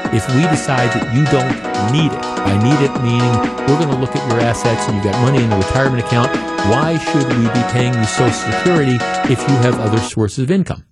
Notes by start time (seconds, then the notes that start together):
Already playing: F#5 E6 A#6
0.05 F#1 F#3 E4 F#4 A#4 C#5 F#5, kick, shaker
0.19 E1, closed hi-hat, shaker
0.29 open hi-hat
0.43 F#1 F#3 E4 F#4 A#4 C#5 F#5, closed hi-hat, shaker
0.53 kick, snare, shaker
0.67 closed hi-hat, shaker
0.78 C#2 F#3 E4 F#4 A#4 C#5 F#5, open hi-hat
0.92 closed hi-hat, shaker
1.02 kick, shaker
1.16 closed hi-hat, shaker
1.26 F#1 F#3 E4 F#4 A#4 C#5 F#5, open hi-hat
1.40 closed hi-hat, shaker
1.50 kick, snare, shaker
1.64 B2 D#4 F#4 A#4 B4 F#5, closed hi-hat, shaker
1.74 B1 B3 A#5 D#6, open hi-hat
1.88 closed hi-hat, shaker
1.99 B1 B2 D#4 F#4 A#4 B4 F#5, kick, shaker
2.12 F#1, closed hi-hat, shaker
2.23 open hi-hat
2.37 B1 B2 D#4 F#4 A#4 B4 F#5, closed hi-hat, shaker
2.47 kick, snare, shaker
2.61 closed hi-hat, shaker
2.71 F#1 B2 D#4 F#4 A#4 B4 F#5, open hi-hat
2.85 kick, closed hi-hat, shaker
2.95 F#1, kick, shaker
3.09 F#1, closed hi-hat, shaker
3.20 B2 D#4 F#4 A#4 B4 F#5, open hi-hat
3.34 closed hi-hat, shaker
3.44 kick, snare, shaker
3.58 B2 D#4 F#4 A#4 B4 F#5, closed hi-hat, shaker
3.68 open hi-hat
3.82 closed hi-hat, shaker
3.92 G#1 G#3 F#4 G#4 B4 D#5 F#5 G#5 B5, kick, closed hi-hat, shaker
4.06 F#1, closed hi-hat, shaker
4.16 closed hi-hat, open hi-hat
4.30 G#1 G#3 F#4 G#4 B4 D#5 G#5, closed hi-hat, shaker
4.40 kick, snare, closed hi-hat, shaker
4.54 closed hi-hat, shaker
4.64 D#2 G#3 F#4 G#4 B4 D#5 G#5, closed hi-hat, open hi-hat
4.79 closed hi-hat, shaker
4.88 kick, closed hi-hat, shaker
5.03 closed hi-hat, shaker
5.13 G#1 G#3 F#4 G#4 B4 D#5 G#5, closed hi-hat, open hi-hat
5.27 closed hi-hat, shaker
5.37 kick, snare, closed hi-hat, shaker
5.51 E3 E4 G#4 B4 D#5 G#5, snare, closed hi-hat, shaker
5.61 E1 E4 D#6 G#6, closed hi-hat, open hi-hat
5.75 closed hi-hat, shaker
5.86 E1 E3 E4 G#4 B4 D#5 G#5, kick, closed hi-hat, shaker
6.00 B1, closed hi-hat, shaker
6.09 closed hi-hat, open hi-hat
6.24 E1 E3 E4 G#4 B4 D#5 G#5, closed hi-hat, shaker
6.34 kick, snare, closed hi-hat, shaker
6.48 closed hi-hat, shaker
6.58 B1 E3 E4 G#4 B4 D#5 G#5, closed hi-hat, open hi-hat
6.72 closed hi-hat, shaker
6.82 kick, open hi-hat, shaker
6.96 closed hi-hat, shaker
7.07 E3 E4 G#4 B4 D#5 G#5, closed hi-hat, open hi-hat
7.21 closed hi-hat, shaker
7.31 kick, snare, closed hi-hat, shaker
7.45 F#3 E4 F#4 A#4 C#5 F#5, closed hi-hat, shaker
7.55 F#2 F#5 E6 A#6, closed hi-hat, open hi-hat
7.69 closed hi-hat, shaker
7.79 F#1 F#3 E4 F#4 A#4 C#5 F#5, kick, closed hi-hat, shaker
7.93 E1, closed hi-hat, shaker
8.03 closed hi-hat, open hi-hat
8.17 F#1 F#3 E4 F#4 A#4 C#5 F#5, closed hi-hat, shaker
8.28 kick, snare, closed hi-hat, shaker
8.42 closed hi-hat, shaker
8.52 C#2 F#3 E4 F#4 A#4 C#5 F#5, closed hi-hat, open hi-hat
8.66 closed hi-hat, shaker
8.76 kick, closed hi-hat, shaker
8.90 closed hi-hat, shaker
9.00 F#1 F#3 E4 F#4 A#4 C#5 F#5, closed hi-hat, open hi-hat
9.14 closed hi-hat, shaker
9.24 kick, snare, closed hi-hat, shaker
9.38 B2 D#4 F#4 A#4 B4 F#5, snare, closed hi-hat, shaker
9.48 B1 B3 A#5 D#6, closed hi-hat, open hi-hat
9.62 closed hi-hat, shaker
9.72 B1 B2 D#4 F#4 A#4 B4 F#5, kick, closed hi-hat, shaker
9.87 F#1, closed hi-hat, shaker
9.97 closed hi-hat, open hi-hat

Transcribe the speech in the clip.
If we decide that you don't need it, by need it meaning we're going to look at your assets and you've got money in the retirement account, why should we be paying you Social Security if you have other sources of income?